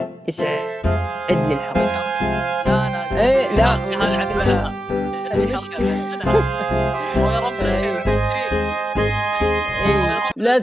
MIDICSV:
0, 0, Header, 1, 4, 480
1, 0, Start_track
1, 0, Key_signature, -4, "minor"
1, 0, Tempo, 451128
1, 895, Time_signature, 4, 2, 24, 8
1, 10977, End_track
2, 0, Start_track
2, 0, Title_t, "Bandoneon"
2, 0, Program_c, 0, 23
2, 418, Note_on_c, 0, 69, 61
2, 418, Note_on_c, 0, 72, 59
2, 421, Note_on_c, 0, 76, 77
2, 865, Note_off_c, 0, 69, 0
2, 866, Note_off_c, 0, 72, 0
2, 867, Note_off_c, 0, 76, 0
2, 904, Note_on_c, 0, 68, 68
2, 904, Note_on_c, 0, 72, 61
2, 915, Note_on_c, 0, 77, 79
2, 1823, Note_off_c, 0, 68, 0
2, 1823, Note_off_c, 0, 72, 0
2, 1828, Note_off_c, 0, 77, 0
2, 1858, Note_on_c, 0, 72, 68
2, 1860, Note_on_c, 0, 77, 71
2, 1865, Note_on_c, 0, 80, 107
2, 2778, Note_off_c, 0, 72, 0
2, 2779, Note_off_c, 0, 77, 0
2, 2781, Note_off_c, 0, 80, 0
2, 2822, Note_on_c, 0, 72, 74
2, 2826, Note_on_c, 0, 79, 92
2, 3499, Note_off_c, 0, 79, 0
2, 3537, Note_off_c, 0, 72, 0
2, 3553, Note_on_c, 0, 67, 63
2, 3553, Note_on_c, 0, 72, 85
2, 3555, Note_on_c, 0, 65, 63
2, 4694, Note_off_c, 0, 72, 0
2, 4695, Note_off_c, 0, 65, 0
2, 6603, Note_off_c, 0, 67, 0
2, 6660, Note_on_c, 0, 68, 77
2, 6660, Note_on_c, 0, 77, 98
2, 6662, Note_on_c, 0, 72, 73
2, 7366, Note_off_c, 0, 72, 0
2, 7376, Note_on_c, 0, 67, 64
2, 7377, Note_on_c, 0, 76, 86
2, 7382, Note_on_c, 0, 72, 63
2, 7388, Note_off_c, 0, 77, 0
2, 7565, Note_off_c, 0, 68, 0
2, 8530, Note_off_c, 0, 67, 0
2, 8533, Note_off_c, 0, 72, 0
2, 8580, Note_on_c, 0, 80, 98
2, 8585, Note_on_c, 0, 72, 75
2, 8585, Note_on_c, 0, 75, 68
2, 8609, Note_off_c, 0, 76, 0
2, 9494, Note_off_c, 0, 72, 0
2, 9494, Note_off_c, 0, 75, 0
2, 9536, Note_off_c, 0, 80, 0
2, 9548, Note_on_c, 0, 84, 111
2, 9550, Note_on_c, 0, 75, 85
2, 9552, Note_on_c, 0, 80, 90
2, 10977, Note_off_c, 0, 75, 0
2, 10977, Note_off_c, 0, 80, 0
2, 10977, Note_off_c, 0, 84, 0
2, 10977, End_track
3, 0, Start_track
3, 0, Title_t, "Nylon-string guitar"
3, 0, Program_c, 1, 24
3, 397, Note_on_c, 1, 48, 56
3, 403, Note_on_c, 1, 53, 52
3, 403, Note_on_c, 1, 57, 57
3, 406, Note_on_c, 1, 60, 51
3, 409, Note_on_c, 1, 65, 68
3, 586, Note_off_c, 1, 48, 0
3, 589, Note_off_c, 1, 53, 0
3, 589, Note_off_c, 1, 57, 0
3, 590, Note_off_c, 1, 60, 0
3, 592, Note_off_c, 1, 65, 0
3, 887, Note_on_c, 1, 56, 78
3, 888, Note_on_c, 1, 48, 84
3, 889, Note_on_c, 1, 53, 95
3, 895, Note_on_c, 1, 65, 80
3, 897, Note_on_c, 1, 60, 93
3, 986, Note_off_c, 1, 56, 0
3, 987, Note_off_c, 1, 48, 0
3, 987, Note_off_c, 1, 53, 0
3, 991, Note_off_c, 1, 65, 0
3, 992, Note_off_c, 1, 60, 0
3, 1367, Note_on_c, 1, 48, 59
3, 1372, Note_on_c, 1, 53, 60
3, 1373, Note_on_c, 1, 56, 64
3, 1376, Note_on_c, 1, 60, 58
3, 1379, Note_on_c, 1, 65, 70
3, 1554, Note_off_c, 1, 48, 0
3, 1556, Note_off_c, 1, 53, 0
3, 1556, Note_off_c, 1, 56, 0
3, 1558, Note_off_c, 1, 60, 0
3, 1560, Note_off_c, 1, 65, 0
3, 1853, Note_on_c, 1, 48, 85
3, 1859, Note_on_c, 1, 53, 89
3, 1861, Note_on_c, 1, 56, 90
3, 1866, Note_on_c, 1, 60, 103
3, 1866, Note_on_c, 1, 65, 100
3, 1952, Note_off_c, 1, 48, 0
3, 1955, Note_off_c, 1, 53, 0
3, 1956, Note_off_c, 1, 56, 0
3, 1959, Note_off_c, 1, 60, 0
3, 1959, Note_off_c, 1, 65, 0
3, 2342, Note_on_c, 1, 48, 63
3, 2342, Note_on_c, 1, 53, 64
3, 2345, Note_on_c, 1, 56, 63
3, 2351, Note_on_c, 1, 60, 74
3, 2351, Note_on_c, 1, 65, 72
3, 2522, Note_off_c, 1, 48, 0
3, 2522, Note_off_c, 1, 53, 0
3, 2523, Note_off_c, 1, 56, 0
3, 2526, Note_off_c, 1, 60, 0
3, 2526, Note_off_c, 1, 65, 0
3, 2819, Note_on_c, 1, 48, 80
3, 2824, Note_on_c, 1, 53, 85
3, 2826, Note_on_c, 1, 55, 97
3, 2832, Note_on_c, 1, 60, 92
3, 2834, Note_on_c, 1, 65, 98
3, 2915, Note_off_c, 1, 48, 0
3, 2918, Note_off_c, 1, 53, 0
3, 2919, Note_off_c, 1, 55, 0
3, 2922, Note_off_c, 1, 60, 0
3, 2923, Note_off_c, 1, 65, 0
3, 3297, Note_on_c, 1, 53, 64
3, 3298, Note_on_c, 1, 48, 60
3, 3304, Note_on_c, 1, 60, 60
3, 3306, Note_on_c, 1, 55, 66
3, 3310, Note_on_c, 1, 65, 66
3, 3477, Note_off_c, 1, 53, 0
3, 3478, Note_off_c, 1, 48, 0
3, 3481, Note_off_c, 1, 60, 0
3, 3482, Note_off_c, 1, 55, 0
3, 3484, Note_off_c, 1, 65, 0
3, 3789, Note_on_c, 1, 48, 89
3, 3790, Note_on_c, 1, 53, 98
3, 3790, Note_on_c, 1, 55, 89
3, 3793, Note_on_c, 1, 60, 100
3, 3795, Note_on_c, 1, 65, 107
3, 3878, Note_off_c, 1, 48, 0
3, 3879, Note_off_c, 1, 53, 0
3, 3879, Note_off_c, 1, 55, 0
3, 3880, Note_off_c, 1, 60, 0
3, 3881, Note_off_c, 1, 65, 0
3, 4261, Note_on_c, 1, 48, 59
3, 4265, Note_on_c, 1, 53, 67
3, 4267, Note_on_c, 1, 55, 77
3, 4272, Note_on_c, 1, 60, 71
3, 4274, Note_on_c, 1, 65, 79
3, 4436, Note_off_c, 1, 48, 0
3, 4437, Note_off_c, 1, 53, 0
3, 4439, Note_off_c, 1, 55, 0
3, 4441, Note_off_c, 1, 60, 0
3, 4442, Note_off_c, 1, 65, 0
3, 4733, Note_on_c, 1, 47, 89
3, 4738, Note_on_c, 1, 50, 99
3, 4739, Note_on_c, 1, 55, 93
3, 4741, Note_on_c, 1, 59, 100
3, 4743, Note_on_c, 1, 67, 91
3, 4825, Note_off_c, 1, 47, 0
3, 4827, Note_off_c, 1, 50, 0
3, 4828, Note_off_c, 1, 55, 0
3, 4829, Note_off_c, 1, 59, 0
3, 4830, Note_off_c, 1, 67, 0
3, 5202, Note_on_c, 1, 47, 62
3, 5204, Note_on_c, 1, 50, 60
3, 5210, Note_on_c, 1, 59, 59
3, 5211, Note_on_c, 1, 55, 69
3, 5211, Note_on_c, 1, 67, 64
3, 5381, Note_off_c, 1, 47, 0
3, 5382, Note_off_c, 1, 50, 0
3, 5385, Note_off_c, 1, 59, 0
3, 5386, Note_off_c, 1, 55, 0
3, 5386, Note_off_c, 1, 67, 0
3, 5681, Note_on_c, 1, 47, 79
3, 5685, Note_on_c, 1, 50, 90
3, 5686, Note_on_c, 1, 55, 87
3, 5691, Note_on_c, 1, 59, 92
3, 5691, Note_on_c, 1, 67, 102
3, 5776, Note_off_c, 1, 47, 0
3, 5778, Note_off_c, 1, 50, 0
3, 5778, Note_off_c, 1, 55, 0
3, 5780, Note_off_c, 1, 59, 0
3, 5780, Note_off_c, 1, 67, 0
3, 6162, Note_on_c, 1, 47, 58
3, 6165, Note_on_c, 1, 50, 69
3, 6171, Note_on_c, 1, 55, 70
3, 6172, Note_on_c, 1, 59, 73
3, 6176, Note_on_c, 1, 67, 65
3, 6340, Note_off_c, 1, 47, 0
3, 6341, Note_off_c, 1, 50, 0
3, 6344, Note_off_c, 1, 55, 0
3, 6345, Note_off_c, 1, 59, 0
3, 6347, Note_off_c, 1, 67, 0
3, 6643, Note_on_c, 1, 48, 80
3, 6650, Note_on_c, 1, 53, 90
3, 6652, Note_on_c, 1, 56, 89
3, 6655, Note_on_c, 1, 60, 94
3, 6657, Note_on_c, 1, 65, 87
3, 6736, Note_off_c, 1, 48, 0
3, 6739, Note_off_c, 1, 53, 0
3, 6740, Note_off_c, 1, 56, 0
3, 6742, Note_off_c, 1, 60, 0
3, 6743, Note_off_c, 1, 65, 0
3, 7128, Note_on_c, 1, 48, 67
3, 7134, Note_on_c, 1, 53, 66
3, 7137, Note_on_c, 1, 56, 60
3, 7137, Note_on_c, 1, 60, 73
3, 7143, Note_on_c, 1, 65, 69
3, 7301, Note_off_c, 1, 48, 0
3, 7304, Note_off_c, 1, 53, 0
3, 7306, Note_off_c, 1, 56, 0
3, 7306, Note_off_c, 1, 60, 0
3, 7309, Note_off_c, 1, 65, 0
3, 7608, Note_on_c, 1, 48, 85
3, 7612, Note_on_c, 1, 52, 77
3, 7614, Note_on_c, 1, 55, 85
3, 7616, Note_on_c, 1, 60, 91
3, 7616, Note_on_c, 1, 64, 96
3, 7698, Note_off_c, 1, 48, 0
3, 7699, Note_off_c, 1, 52, 0
3, 7700, Note_off_c, 1, 55, 0
3, 7702, Note_off_c, 1, 60, 0
3, 7702, Note_off_c, 1, 64, 0
3, 8088, Note_on_c, 1, 48, 63
3, 8090, Note_on_c, 1, 52, 65
3, 8091, Note_on_c, 1, 55, 70
3, 8094, Note_on_c, 1, 60, 68
3, 8099, Note_on_c, 1, 64, 71
3, 8265, Note_off_c, 1, 48, 0
3, 8266, Note_off_c, 1, 52, 0
3, 8267, Note_off_c, 1, 55, 0
3, 8268, Note_off_c, 1, 60, 0
3, 8271, Note_off_c, 1, 64, 0
3, 8574, Note_on_c, 1, 51, 83
3, 8575, Note_on_c, 1, 56, 77
3, 8578, Note_on_c, 1, 60, 85
3, 8579, Note_on_c, 1, 63, 83
3, 8582, Note_on_c, 1, 68, 96
3, 8664, Note_off_c, 1, 51, 0
3, 8665, Note_off_c, 1, 56, 0
3, 8666, Note_off_c, 1, 60, 0
3, 8666, Note_off_c, 1, 63, 0
3, 8668, Note_off_c, 1, 68, 0
3, 9052, Note_on_c, 1, 51, 63
3, 9054, Note_on_c, 1, 60, 67
3, 9055, Note_on_c, 1, 56, 62
3, 9058, Note_on_c, 1, 63, 67
3, 9060, Note_on_c, 1, 68, 68
3, 9228, Note_off_c, 1, 51, 0
3, 9230, Note_off_c, 1, 56, 0
3, 9230, Note_off_c, 1, 60, 0
3, 9232, Note_off_c, 1, 63, 0
3, 9233, Note_off_c, 1, 68, 0
3, 9531, Note_on_c, 1, 51, 84
3, 9532, Note_on_c, 1, 56, 91
3, 9536, Note_on_c, 1, 60, 84
3, 9536, Note_on_c, 1, 63, 93
3, 9541, Note_on_c, 1, 68, 99
3, 9623, Note_off_c, 1, 51, 0
3, 9624, Note_off_c, 1, 56, 0
3, 9625, Note_off_c, 1, 60, 0
3, 9626, Note_off_c, 1, 63, 0
3, 9628, Note_off_c, 1, 68, 0
3, 10002, Note_on_c, 1, 51, 70
3, 10006, Note_on_c, 1, 56, 65
3, 10008, Note_on_c, 1, 60, 67
3, 10013, Note_on_c, 1, 63, 68
3, 10014, Note_on_c, 1, 68, 78
3, 10182, Note_off_c, 1, 51, 0
3, 10184, Note_off_c, 1, 56, 0
3, 10185, Note_off_c, 1, 60, 0
3, 10188, Note_off_c, 1, 63, 0
3, 10188, Note_off_c, 1, 68, 0
3, 10477, Note_on_c, 1, 49, 84
3, 10479, Note_on_c, 1, 53, 88
3, 10480, Note_on_c, 1, 56, 85
3, 10487, Note_on_c, 1, 61, 95
3, 10489, Note_on_c, 1, 65, 90
3, 10575, Note_off_c, 1, 49, 0
3, 10576, Note_off_c, 1, 53, 0
3, 10577, Note_off_c, 1, 56, 0
3, 10580, Note_off_c, 1, 61, 0
3, 10581, Note_off_c, 1, 65, 0
3, 10977, End_track
4, 0, Start_track
4, 0, Title_t, "Upright bass"
4, 0, Program_c, 2, 32
4, 895, Note_on_c, 2, 41, 90
4, 1098, Note_off_c, 2, 41, 0
4, 1380, Note_on_c, 2, 36, 59
4, 1582, Note_off_c, 2, 36, 0
4, 1860, Note_on_c, 2, 41, 88
4, 2062, Note_off_c, 2, 41, 0
4, 2343, Note_on_c, 2, 36, 59
4, 2544, Note_off_c, 2, 36, 0
4, 2823, Note_on_c, 2, 36, 92
4, 3023, Note_off_c, 2, 36, 0
4, 3306, Note_on_c, 2, 31, 57
4, 3504, Note_off_c, 2, 31, 0
4, 3784, Note_on_c, 2, 36, 100
4, 3981, Note_off_c, 2, 36, 0
4, 4253, Note_on_c, 2, 31, 65
4, 4454, Note_off_c, 2, 31, 0
4, 4553, Note_on_c, 2, 28, 54
4, 4605, Note_off_c, 2, 28, 0
4, 4611, Note_on_c, 2, 29, 65
4, 4667, Note_off_c, 2, 29, 0
4, 4673, Note_on_c, 2, 30, 73
4, 4719, Note_off_c, 2, 30, 0
4, 4725, Note_on_c, 2, 31, 105
4, 4926, Note_off_c, 2, 31, 0
4, 5199, Note_on_c, 2, 38, 69
4, 5402, Note_off_c, 2, 38, 0
4, 5675, Note_on_c, 2, 31, 91
4, 5879, Note_off_c, 2, 31, 0
4, 6155, Note_on_c, 2, 38, 61
4, 6358, Note_off_c, 2, 38, 0
4, 6635, Note_on_c, 2, 36, 100
4, 6838, Note_off_c, 2, 36, 0
4, 7114, Note_on_c, 2, 36, 58
4, 7316, Note_off_c, 2, 36, 0
4, 7598, Note_on_c, 2, 36, 89
4, 7800, Note_off_c, 2, 36, 0
4, 8078, Note_on_c, 2, 31, 57
4, 8282, Note_off_c, 2, 31, 0
4, 8566, Note_on_c, 2, 32, 90
4, 8767, Note_off_c, 2, 32, 0
4, 9048, Note_on_c, 2, 39, 61
4, 9248, Note_off_c, 2, 39, 0
4, 9526, Note_on_c, 2, 32, 86
4, 9727, Note_off_c, 2, 32, 0
4, 10003, Note_on_c, 2, 39, 60
4, 10205, Note_off_c, 2, 39, 0
4, 10297, Note_on_c, 2, 34, 53
4, 10351, Note_off_c, 2, 34, 0
4, 10358, Note_on_c, 2, 35, 54
4, 10411, Note_off_c, 2, 35, 0
4, 10418, Note_on_c, 2, 36, 75
4, 10474, Note_off_c, 2, 36, 0
4, 10481, Note_on_c, 2, 37, 85
4, 10683, Note_off_c, 2, 37, 0
4, 10977, End_track
0, 0, End_of_file